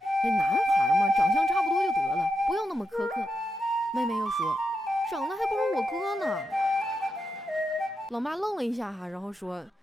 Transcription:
\new Staff \with { instrumentName = "Flute" } { \time 4/4 \key c \dorian \tempo 4 = 90 g''2.~ g''8 r8 | \key bes \major bes'16 g''16 a''8 bes''8 bes''16 c'''16 d'''16 c'''16 bes''16 a''16 g''16 a''16 bes''16 g''16 | c''16 g''16 f''8 ees''16 f''16 g''8 a''16 g''16 f''8 ees''8 g''16 a''16 | }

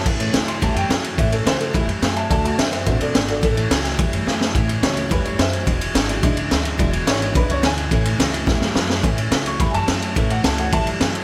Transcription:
<<
  \new Staff \with { instrumentName = "Upright piano" } { \time 4/4 \key a \major \tempo 4 = 214 << { r4. c'''8 a''8 <fis'' g''>4. | e''8 a'8 c''8 a'8 e'8 r4 <gis'' a''>8 | a''8 a''8 e''8 e''8 e''8 d''8 d''8 d''8 | a'2. r4 |
r4 cis''4 b'8 cis''8 e''4~ | e''2 r2 | r4 cis''4 b'8 cis''8 gis''4~ | gis''2 r2 |
r4. cis'''8 b''8 <gis'' a''>4.~ | <gis'' a''>8 fis''8 a''8 fis''8 a''2 | } \\ { r1 | r2. r8 e''8 | e''8 e''8 c''8 c''8 c''8 a'8 a'8 a'8 | r1 |
r2. c''4 | r1 | r1 | r1 |
r1 | r2 e''2 | } >> }
  \new Staff \with { instrumentName = "Upright piano" } { \time 4/4 \key a \major r8 <e a cis'>4. <e a cis'>8 r4. | <e a cis'>4. r2 r8 | <fis a d'>1 | r8 <e a cis'>2.~ <e a cis'>8~ |
<e a cis'>8 r4 <e a cis'>4. r4 | r4. <fis gis d'>8 r2 | <fis gis d'>1 | <e a cis'>8 r4. <e a cis'>8 r4. |
<e a cis'>1 | <e a cis'>8 r4 <e a cis'>8 r2 | }
  \new Staff \with { instrumentName = "Steel-string acoustic guitar" } { \time 4/4 \key a \major <a, e a cis' e'>8 <a cis' e'>8 <e a cis' e'>8 <a cis' e'>8 <a, e a cis' e'>8 <a cis' e'>8 <e a cis' e'>8 <a cis' e'>8 | <a, e a cis' e'>8 <a cis' e'>8 <e a cis' e'>8 <a cis' e'>8 <a, e a cis' e'>8 <a cis' e'>8 <e a cis' e'>8 <a cis' e'>8 | <d a d' fis'>8 <a d' fis'>8 <d a d' fis'>8 <a d' fis'>8 <d a d' fis'>8 <a d' fis'>8 <d a d' fis'>8 <a d' fis'>8 | <a, e a cis' e'>8 <a cis' e'>8 <e a cis' e'>8 <a cis' e'>8 <a, e a cis' e'>8 <a cis' e'>8 <e a cis' e'>8 <a cis' e'>8 |
<a, e a cis' e'>8 <a cis' e'>8 <e a cis' e'>8 <a cis' e'>8 <a, e a cis' e'>8 <a cis' e'>8 <e a cis' e'>8 <a cis' e'>8 | <e, b, e gis d' e'>8 <e gis d' e'>8 <e gis d' e'>8 <e gis d' e'>8 <e, b, e gis d' e'>8 <e gis d' e'>8 <e gis d' e'>8 <e gis d' e'>8 | <e, b, e gis d' e'>8 <e gis d' e'>8 <e gis d' e'>8 <e gis d' e'>8 <e, b, e gis d' e'>8 <e gis d' e'>8 <e gis d' e'>8 <e gis d' e'>8 | <a, e a cis' e'>8 <a cis' e'>8 <e a cis' e'>8 <a cis' e'>8 <a, e a cis' e'>8 <a cis' e'>8 <e a e'>8 <a cis' e'>8 |
<a, e a cis' e'>8 <a cis' e'>8 <e a cis' e'>8 <a cis' e'>8 <a, e a cis' e'>8 <a cis' e'>8 <e a cis' e'>8 <a cis' e'>8 | <a, e a cis' e'>8 <a cis' e'>8 <e a cis' e'>8 <a cis' e'>8 <a, e a cis' e'>8 <a cis' e'>8 <e a cis' e'>8 <a cis' e'>8 | }
  \new Staff \with { instrumentName = "Clean electric guitar" } { \clef bass \time 4/4 \key a \major <a, e>4 <a, fis>4 <a, g>4 <a, fis>4 | <a, e>4 <a, fis>4 <a, g>4 <a, fis>4 | <d a>4 <d b>4 <d c'>4 <d b>4 | <a, e>4 <a, fis>4 <a, g>4 <a, fis>4 |
<a, e>4 <a, fis>4 <a, g>4 <a, fis>4 | <e, b,>4 <e, cis>4 <e, d>4 <e, cis>4 | <e, b,>4 <e, cis>4 <e, d>4 <e, cis>4 | <a, e>4 <a, fis>4 <a, g>4 <a, fis>4 |
<a, e>4 <a, fis>4 <a, g>4 <a, fis>4 | <a, e>4 <a, fis>4 <a, g>4 <a, fis>4 | }
  \new Staff \with { instrumentName = "Upright bass" } { \clef bass \time 4/4 \key a \major a,,4 cis,4 e,8 fis,8 fis,4 | a,,4 cis,4 e,8 fis,8 fis,4 | d,4 fis,4 a,8 b,8 gis,,4 | a,,4 cis,4 e,8 fis,8 fis,4 |
a,,4 cis,4 e,8 fis,8 fis,4 | e,,4 gis,,4 b,,8 cis,8 d,4 | e,,4 gis,,4 b,,8 cis,8 d,4 | a,,4 cis,4 e,8 fis,8 fis,4 |
a,,4 cis,4 e,8 fis,8 fis,4 | a,,4 cis,4 e,8 fis,8 fis,4 | }
  \new DrumStaff \with { instrumentName = "Drums" } \drummode { \time 4/4 <cymc bd>8 cymr8 <cymr sn>8 cymr8 <bd cymr>8 cymr8 <cymr sn>8 cymr8 | <bd cymr>8 cymr8 <cymr sn>8 cymr8 <bd cymr>8 cymr8 <cymr sn>8 cymr8 | <bd cymr>8 cymr8 <cymr sn>8 cymr8 <bd cymr>8 cymr8 <cymr sn>8 cymr8 | <bd cymr>8 cymr8 <cymr sn>8 cymr8 <bd cymr>8 cymr8 sn8 sn8 |
<bd cymr>8 cymr8 <cymr sn>8 cymr8 <bd cymr>8 cymr8 <cymr sn>8 cymr8 | <bd cymr>8 cymr8 <cymr sn>8 cymr8 <bd cymr>8 cymr8 <cymr sn>8 cymr8 | <bd cymr>8 cymr8 <cymr sn>8 cymr8 <bd cymr>8 cymr8 <cymr sn>8 cymr8 | <bd cymr>8 cymr8 <cymr sn>8 cymr8 <bd sn>8 sn8 sn8 sn8 |
<bd cymr>8 cymr8 <cymr sn>8 cymr8 <bd cymr>8 cymr8 <cymr sn>8 cymr8 | <bd cymr>8 cymr8 <cymr sn>8 cymr8 <bd cymr>8 cymr8 <cymr sn>8 cymr8 | }
>>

